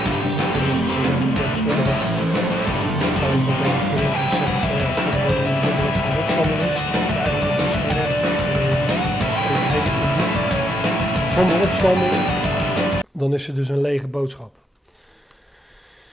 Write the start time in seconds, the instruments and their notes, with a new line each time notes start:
0.06 picked electric bass G1, distorted electric guitar G2 D3 G3, overdriven electric guitar G4, kick, crash
0.23 picked electric bass G1, distorted electric guitar G2 D3
0.38 picked electric bass G1, distorted electric guitar G2 D3 G3, snare, crash
0.55 picked electric bass F1, distorted electric guitar F2 C3 F3 A3 C4, kick, crash
0.71 picked electric bass F1, distorted electric guitar F2 C3 F3 A3, crash
0.87 distorted electric guitar F2 C3 F3 A3 C4
1.03 picked electric bass F1, distorted electric guitar F2 C3 F3 A3, snare, crash
1.19 picked electric bass C2, distorted electric guitar F2 C3 F3 A3
1.36 picked electric bass D2, distorted electric guitar D3 A3 D4, kick, crash
1.53 picked electric bass D2, distorted electric guitar D3 A3
1.69 picked electric bass B1, distorted electric guitar D3 A3, overdriven electric guitar C5 E5, snare, crash
1.85 picked electric bass A1, distorted electric guitar A2 E3 A3, overdriven electric guitar C#5 E5, kick
2.01 picked electric bass A1, distorted electric guitar A2 E3, overdriven electric guitar C#5 E5, crash
2.16 distorted electric guitar A2 E3, overdriven electric guitar A4 C5
2.32 picked electric bass A1, distorted electric guitar A2 E3, overdriven electric guitar A4 C5, snare, crash
2.50 picked electric bass A1, distorted electric guitar A2 E3 A3, overdriven electric guitar A4 C5
2.67 picked electric bass G1, distorted electric guitar G2 D3 G3, overdriven electric guitar E4 A4, kick, crash
2.84 picked electric bass G1, distorted electric guitar G2 D3, overdriven electric guitar E4 A4
3.00 picked electric bass E1, distorted electric guitar G2 D3 G3, overdriven electric guitar E4 A4, snare, crash
3.16 picked electric bass F1, distorted electric guitar F2 C3 F3, overdriven electric guitar A4, kick, crash
3.32 picked electric bass A1, distorted electric guitar F2 C3, crash
3.49 distorted electric guitar F2 C3 F3
3.65 picked electric bass G1, distorted electric guitar G2 D3 G3, overdriven electric guitar F5, snare, crash
3.81 picked electric bass G1, distorted electric guitar G2 D3, snare
3.96 picked electric bass C2, distorted electric guitar C3 E3 G3 C4 E4, overdriven electric guitar E5, kick, crash
4.14 picked electric bass C2, distorted electric guitar C3 E3 G3 C4 E4, overdriven electric guitar G5
4.30 picked electric bass C2, distorted electric guitar C3 E3 G3 C4 E4, snare, open hi-hat
4.46 picked electric bass G2, distorted electric guitar C3 E3 G3 C4 E4, overdriven electric guitar F#5, kick
4.63 picked electric bass C2, distorted electric guitar C3 E3 G3 C4 E4, overdriven electric guitar E5, kick, open hi-hat
4.80 picked electric bass E2, distorted electric guitar C3 E3 G3 C4 E4, overdriven electric guitar E5, kick
4.96 picked electric bass C2, distorted electric guitar C3 E3 G3 C4 E4, snare, open hi-hat
5.12 picked electric bass C2, distorted electric guitar C3 E3 G3 C4 E4, overdriven electric guitar D5, kick
5.28 picked electric bass C2, distorted electric guitar C3 E3 G3 C4 E4, overdriven electric guitar C5, kick, open hi-hat
5.44 picked electric bass C2, distorted electric guitar C3 E3 G3 C4 E4, overdriven electric guitar E5
5.60 picked electric bass C2, distorted electric guitar C3 E3 G3 C4 E4, snare, open hi-hat
5.77 picked electric bass C2, distorted electric guitar C3 E3 G3 C4 E4, kick
5.94 picked electric bass C2, distorted electric guitar C3 E3 G3 C4 E4, kick, open hi-hat
6.10 picked electric bass C2, distorted electric guitar C3 E3 G3 C4 E4, kick
6.27 picked electric bass C2, distorted electric guitar C3 E3 G3 C4 E4, overdriven electric guitar E5, snare, open hi-hat
6.43 picked electric bass D2, distorted electric guitar D3 A3 D4 F#4, kick
6.60 picked electric bass D2, distorted electric guitar D3 A3 D4 F#4, overdriven electric guitar D5, open hi-hat
6.75 picked electric bass D2, distorted electric guitar D3 A3 D4 F#4, overdriven electric guitar F#5
6.91 picked electric bass D2, distorted electric guitar D3 A3 D4 F#4, snare, open hi-hat
7.08 picked electric bass A2, distorted electric guitar D3 A3 D4 F#4, overdriven electric guitar E5, kick
7.25 picked electric bass D2, distorted electric guitar D3 A3 D4 F#4, overdriven electric guitar D5, kick, open hi-hat
7.42 picked electric bass G2, distorted electric guitar D3 A3 D4 F#4, overdriven electric guitar D5, kick
7.57 picked electric bass D2, distorted electric guitar D3 A3 D4 F#4, snare, open hi-hat
7.72 picked electric bass D2, distorted electric guitar D3 A3 D4 F#4, overdriven electric guitar E5, kick
7.89 picked electric bass D2, distorted electric guitar D3 A3 D4 F#4, overdriven electric guitar F#5, kick, open hi-hat
8.05 picked electric bass D2, distorted electric guitar D3 A3 D4 F#4, overdriven electric guitar D5
8.22 picked electric bass D2, distorted electric guitar D3 A3 D4 F#4, snare, open hi-hat
8.38 picked electric bass D2, distorted electric guitar D3 A3 D4 F#4, kick
8.54 picked electric bass D2, distorted electric guitar D3 A3 D4 F#4, kick, open hi-hat
8.71 picked electric bass D2, distorted electric guitar D3 A3 D4 F#4, kick
8.87 picked electric bass D2, distorted electric guitar D3 A3 D4 F#4, overdriven electric guitar F#5, snare, open hi-hat
9.04 picked electric bass G#1, distorted electric guitar D3 A3 D4 F#4, kick
9.20 picked electric bass A1, distorted electric guitar A2 E3 A3 C#4 E4, overdriven electric guitar E5, kick, crash
9.37 picked electric bass A1, distorted electric guitar A2 E3 A3 C#4 E4, overdriven electric guitar G5
9.53 picked electric bass A1, distorted electric guitar A2 E3 A3 C#4 E4, snare, open hi-hat
9.70 picked electric bass E2, distorted electric guitar A2 E3 A3 C#4 E4, overdriven electric guitar F#5, kick
9.85 picked electric bass A1, distorted electric guitar A2 E3 A3 C#4 E4, overdriven electric guitar E5, kick, open hi-hat
10.02 picked electric bass D2, distorted electric guitar A2 E3 A3 C#4 E4, overdriven electric guitar E5, kick
10.18 picked electric bass A1, distorted electric guitar A2 E3 A3 C#4 E4, overdriven electric guitar E5, snare, open hi-hat
10.35 picked electric bass A1, distorted electric guitar A2 E3 A3 C#4 E4, overdriven electric guitar D5, kick
10.51 picked electric bass A1, distorted electric guitar A2 E3 A3 C#4 E4, overdriven electric guitar C#5, kick, open hi-hat
10.68 picked electric bass A1, distorted electric guitar A2 E3 A3 C#4 E4, overdriven electric guitar E5
10.83 picked electric bass A1, distorted electric guitar A2 E3 A3 C#4 E4, snare, open hi-hat
10.99 picked electric bass A1, distorted electric guitar A2 E3 A3 C#4 E4, kick
11.16 picked electric bass A1, distorted electric guitar A2 E3 A3 C#4 E4, kick, open hi-hat
11.31 picked electric bass A1, distorted electric guitar A2 E3 A3 C#4 E4, kick
11.47 picked electric bass A1, distorted electric guitar A2 E3 A3 C#4 E4, overdriven electric guitar E5, snare, open hi-hat
11.63 picked electric bass F#1, distorted electric guitar A2 E3 A3 C#4 E4, kick
11.79 picked electric bass G1, distorted electric guitar G2 D3 G3 B3 D4, overdriven electric guitar D5, kick, open hi-hat
11.95 picked electric bass G1, distorted electric guitar G2 D3 G3 B3 D4, overdriven electric guitar G5
12.11 picked electric bass G1, distorted electric guitar G2 D3 G3 B3 D4, snare, open hi-hat
12.28 picked electric bass D2, distorted electric guitar G2 D3 G3 B3 D4, overdriven electric guitar F#5, kick
12.43 picked electric bass G1, distorted electric guitar G2 D3 G3 B3 D4, overdriven electric guitar E5, kick, open hi-hat
12.58 picked electric bass B1, distorted electric guitar G2 D3 G3 B3 D4, kick
12.75 picked electric bass G1, distorted electric guitar G2 D3 G3 B3 D4, overdriven electric guitar D5, snare, open hi-hat
12.91 picked electric bass G1, distorted electric guitar G2 D3 G3 B3 D4, kick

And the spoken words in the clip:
als de Corinthiërs dan zeggen, hoe zeggen sommigen, als Paulus dan tegen die Corinthiërs zegt van ja, sommigen onder jullie zeggen dat er geen opstanding is. Ja, daarin is dus geen redding. Wanneer je de, het evangelie ontdoet van de opstanding, dan is er dus een lege boodschap.